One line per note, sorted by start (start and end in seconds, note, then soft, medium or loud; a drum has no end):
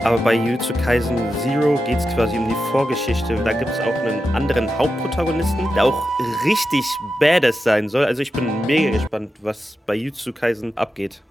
0.00 0.14 A2 medium
0.00 0.14 E3 medium
0.00 0.16 C5 medium
0.00 0.16 E5 medium
0.00 0.17 F5 medium
0.00 0.15 A5 medium
0.00 pandeiro medium
0.00 shaker medium
0.16 0.42 A2 medium
0.16 0.73 A3 medium
0.16 0.56 C4 medium
0.16 0.30 G4 soft
0.16 0.56 G4 medium
0.16 0.56 B4 medium
0.16 0.31 C5 soft
0.16 0.31 E5 soft
0.16 0.60 G5 medium
0.16 0.30 A5 medium
0.16 pandeiro medium
0.16 tamborim medium
0.16 shaker medium
0.16 surdo medium
0.31 0.44 C5 medium
0.31 0.45 E5 medium
0.31 0.45 A5 medium
0.31 pandeiro soft
0.31 shaker soft
0.45 muted cavaquinho stroke soft
0.45 pandeiro medium
0.45 tamborim medium
0.59 0.99 C4 medium
0.59 1.00 G4 medium
0.59 1.00 B4 medium
0.59 0.89 C5 medium
0.59 0.88 E5 medium
0.59 0.88 A5 medium
0.59 pandeiro medium
0.59 tamborim medium
0.59 shaker medium
0.75 1.00 E3 medium
0.75 1.31 E3 medium
0.75 pandeiro medium
0.75 tamborim medium
0.75 shaker medium
0.75 surdo loud
0.90 1.03 C5 soft
0.90 1.04 E5 medium
0.90 1.03 A5 medium
0.90 pandeiro soft
0.90 shaker soft
1.03 1.34 E3 medium
1.03 1.29 C4 medium
1.03 1.18 G4 soft
1.03 1.29 G4 medium
1.03 1.30 B4 medium
1.03 1.18 C5 soft
1.03 1.20 E5 medium
1.03 1.17 E5 medium
1.03 1.16 A5 medium
1.03 pandeiro medium
1.17 1.33 C5 medium
1.17 1.32 E5 medium
1.17 1.33 F5 medium
1.17 1.32 A5 medium
1.17 pandeiro medium
1.17 tamborim medium
1.17 shaker medium
1.33 1.83 A#2 medium
1.33 1.89 A#3 medium
1.33 1.47 D4 soft
1.33 1.73 D4 medium
1.33 1.73 G#4 medium
1.33 1.47 A#4 medium
1.33 1.74 C5 medium
1.33 1.47 D5 soft
1.33 2.23 F5 medium
1.33 1.46 G#5 medium
1.33 pandeiro medium
1.33 shaker medium
1.33 surdo medium
1.48 1.76 A#4 medium
1.48 1.75 D5 medium
1.48 1.74 G#5 medium
1.48 pandeiro soft
1.48 tamborim medium
1.48 shaker soft
1.62 pandeiro medium
1.62 tamborim medium
1.62 shaker medium
1.75 2.16 D4 medium
1.75 2.17 G#4 medium
1.75 1.91 A#4 medium
1.75 2.17 C5 medium
1.75 1.90 D5 medium
1.75 1.90 G#5 medium
1.75 pandeiro medium
1.75 shaker medium
1.91 2.29 F3 medium
1.91 2.48 F3 medium
1.91 2.05 D4 soft
1.91 2.06 A#4 medium
1.91 2.06 D5 medium
1.91 2.05 G#5 medium
1.91 pandeiro medium
1.91 shaker medium
1.91 surdo medium
2.06 2.35 A#4 medium
2.06 2.34 D5 medium
2.06 2.33 G#5 medium
2.06 pandeiro soft
2.06 tamborim medium
2.06 shaker soft
2.20 2.38 D4 medium
2.20 2.38 G#4 soft
2.20 2.39 C5 medium
2.20 2.52 G#5 medium
2.20 pandeiro medium
2.20 tamborim medium
2.34 2.48 A#2 medium
2.34 2.49 A#4 medium
2.34 2.49 D5 medium
2.34 2.48 G#5 medium
2.34 pandeiro medium
2.34 shaker medium
2.50 2.75 A#2 medium
2.50 3.06 A#3 medium
2.50 2.64 D4 soft
2.50 2.90 D4 medium
2.50 2.90 G#4 medium
2.50 2.64 A#4 soft
2.50 2.90 C5 medium
2.50 2.64 D5 soft
2.50 2.63 G#5 medium
2.50 2.94 C6 medium
2.50 pandeiro medium
2.50 tamborim medium
2.50 shaker medium
2.50 surdo medium
2.64 2.77 A#4 medium
2.64 2.77 D5 medium
2.64 2.78 G#5 medium
2.64 pandeiro soft
2.64 shaker soft
2.78 muted cavaquinho stroke soft
2.78 pandeiro medium
2.78 tamborim medium
2.78 shaker medium
2.92 3.33 D4 medium
2.92 3.33 G#4 medium
2.92 3.22 A#4 medium
2.92 3.33 C5 medium
2.92 3.21 D5 medium
2.92 3.21 G#5 medium
2.92 pandeiro medium
2.92 tamborim medium
2.92 shaker medium
3.08 3.38 F3 medium
3.08 3.65 F3 medium
3.08 pandeiro medium
3.08 tamborim medium
3.08 shaker medium
3.08 surdo loud
3.22 3.36 A#4 medium
3.22 3.37 D5 medium
3.22 3.36 G#5 medium
3.22 pandeiro soft
3.22 shaker soft
3.36 3.67 A#2 medium
3.36 3.51 D4 soft
3.36 3.62 D4 medium
3.36 3.62 G#4 medium
3.36 3.51 A#4 medium
3.36 3.42 C5 medium
3.36 3.62 C5 medium
3.36 3.50 D5 soft
3.36 3.49 G#5 medium
3.36 pandeiro medium
3.49 3.66 A#4 medium
3.49 3.64 D5 loud
3.49 3.66 D5 medium
3.49 3.65 G#5 medium
3.49 pandeiro medium
3.49 tamborim medium
3.49 shaker medium
3.64 4.17 C3 medium
3.64 4.23 C4 medium
3.64 3.80 E4 soft
3.64 4.07 E4 medium
3.64 3.81 B4 medium
3.64 4.07 B4 medium
3.64 3.81 C5 soft
3.64 4.20 D5 loud
3.64 pandeiro medium
3.64 shaker medium
3.64 surdo medium
3.68 4.07 D5 medium
3.68 3.81 G5 medium
3.82 4.10 B4 medium
3.82 4.10 C5 medium
3.82 4.08 G5 medium
3.82 pandeiro soft
3.82 tamborim medium
3.82 shaker soft
3.96 pandeiro medium
3.96 tamborim medium
4.09 4.50 E4 medium
4.09 4.50 B4 medium
4.09 4.24 B4 medium
4.09 4.25 C5 medium
4.09 4.50 D5 medium
4.09 4.24 G5 medium
4.09 pandeiro medium
4.09 shaker medium
4.25 4.63 G3 medium
4.25 4.81 G3 medium
4.25 4.39 E4 medium
4.25 4.40 B4 medium
4.25 4.40 C5 soft
4.25 4.39 G5 medium
4.25 pandeiro medium
4.25 shaker medium
4.25 surdo loud
4.40 4.68 B4 medium
4.40 4.69 C5 medium
4.40 4.67 G5 medium
4.40 pandeiro soft
4.40 tamborim medium
4.40 shaker soft
4.54 4.79 E4 medium
4.54 4.80 B4 medium
4.54 4.80 D5 medium
4.54 4.86 E5 medium
4.54 pandeiro medium
4.54 tamborim medium
4.68 4.81 C3 medium
4.68 4.83 B4 medium
4.68 4.83 C5 medium
4.68 4.82 G5 medium
4.68 pandeiro medium
4.68 shaker medium
4.84 5.09 C3 medium
4.84 5.39 C4 medium
4.84 5.11 E4 medium
4.84 4.98 E4 soft
4.84 5.12 B4 medium
4.84 4.98 B4 medium
4.84 4.98 C5 medium
4.84 5.12 D5 medium
4.84 5.42 G5 loud
4.84 4.99 G5 medium
4.84 pandeiro medium
4.84 tamborim medium
4.84 shaker medium
4.84 surdo medium
4.99 5.13 B4 medium
4.99 5.12 C5 medium
4.99 5.13 G5 medium
4.99 pandeiro soft
4.99 shaker soft
5.12 muted cavaquinho stroke soft
5.12 pandeiro medium
5.12 tamborim medium
5.12 surdo medium
5.27 5.67 E4 medium
5.27 5.67 B4 medium
5.27 5.56 B4 medium
5.27 5.56 C5 medium
5.27 5.67 D5 medium
5.27 5.55 G5 medium
5.27 pandeiro medium
5.27 tamborim medium
5.27 shaker medium
5.42 5.67 G3 medium
5.42 5.98 G3 medium
5.42 5.67 A5 loud
5.42 pandeiro medium
5.42 tamborim medium
5.42 shaker medium
5.42 surdo loud
5.58 5.71 B4 medium
5.58 5.71 C5 medium
5.58 5.71 G5 medium
5.58 pandeiro soft
5.58 shaker soft
5.65 5.72 C6 medium
5.70 5.96 G3 medium
5.70 5.85 E4 soft
5.70 5.96 E4 medium
5.70 5.97 B4 medium
5.70 5.86 B4 medium
5.70 5.85 C5 medium
5.70 5.97 D5 medium
5.70 5.85 G5 medium
5.70 7.75 B5 loud
5.70 pandeiro medium
5.85 6.00 B4 medium
5.85 6.00 C5 medium
5.85 5.99 G5 medium
5.85 pandeiro medium
5.85 tamborim medium
5.85 shaker medium
8.33 8.71 C3 loud
8.33 8.90 C4 medium
8.33 8.47 E4 medium
8.33 8.52 E4 medium
8.33 8.48 B4 medium
8.33 8.52 B4 medium
8.33 8.47 C5 medium
8.33 8.52 D5 medium
8.33 8.47 G5 soft
8.33 pandeiro medium
8.33 shaker medium
8.33 surdo medium
8.48 8.62 B4 medium
8.48 8.62 C5 medium
8.48 8.62 G5 medium
8.48 pandeiro soft
8.48 shaker soft
8.63 9.03 E4 medium
8.63 9.03 B4 medium
8.63 9.03 D5 medium
8.63 muted cavaquinho stroke soft
8.63 pandeiro medium
8.63 tamborim medium
8.76 8.92 G3 medium
8.76 8.91 B4 medium
8.76 8.92 C5 medium
8.76 8.91 G5 medium
8.76 pandeiro medium
8.76 tamborim medium
8.76 shaker medium
8.92 9.07 C3 medium
8.92 9.07 G3 medium
8.92 9.06 E4 medium
8.92 9.07 B4 medium
8.92 9.06 C5 medium
8.92 9.07 G5 medium
8.92 pandeiro medium
8.92 shaker medium
8.92 surdo loud